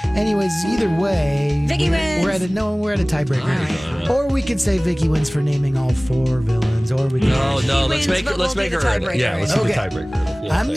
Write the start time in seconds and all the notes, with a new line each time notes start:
Already playing: G#5
0.04 E2 E3 G#3 D#4 F#4, kick, closed hi-hat
0.28 closed hi-hat
0.41 closed hi-hat
0.64 G#3 D#4 E4 F#4, closed hi-hat
0.72 G#4
0.77 D#2, snare, closed hi-hat
1.00 closed hi-hat
1.13 kick, closed hi-hat
1.37 muted upright bass stroke, closed hi-hat
1.49 C#2, closed hi-hat
1.73 closed hi-hat
1.86 E3 G#3 D#4 F#4, kick, snare, closed hi-hat
2.10 closed hi-hat
2.23 B1, snare, closed hi-hat
2.47 closed hi-hat
2.60 F2, closed hi-hat
2.83 closed hi-hat
2.96 E2 F#3 G#3 D#4 F#4, kick, closed hi-hat
3.19 closed hi-hat
3.33 closed hi-hat
3.57 closed hi-hat
3.69 B1, snare, closed hi-hat
3.92 closed hi-hat
4.05 C#5, closed hi-hat
4.29 kick, closed hi-hat
4.42 C#2 E3 B3 D#4, closed hi-hat
4.65 kick, closed hi-hat
4.78 B4, closed hi-hat
5.02 A4, kick, closed hi-hat
5.15 B1 G#4, snare, closed hi-hat
5.38 F#4
5.52 closed hi-hat
5.75 E4, closed hi-hat
5.89 A1 G3 B3 C4, kick, closed hi-hat
6.12 E4, closed hi-hat
6.26 closed hi-hat
6.49 F#4, closed hi-hat
6.62 E2, snare, closed hi-hat
6.84 closed hi-hat
6.98 G4, closed hi-hat
7.22 A4, kick, closed hi-hat
7.34 D2 F#3 C4 E4, closed hi-hat
7.57 closed hi-hat
7.71 kick, closed hi-hat
7.95 closed hi-hat
8.09 A1, snare, closed hi-hat
8.45 closed hi-hat
8.69 closed hi-hat
8.82 E2 B4, kick, closed hi-hat
9.05 C#5, closed hi-hat
9.19 closed hi-hat
9.42 D#5, closed hi-hat
9.54 B1 E5, snare, closed hi-hat
9.77 F#5, closed hi-hat
9.91 G#3 D#4 F#4, closed hi-hat
10.13 G#5, kick, closed hi-hat
10.26 D#2 E5, closed hi-hat
10.49 D#5, kick, closed hi-hat
10.63 closed hi-hat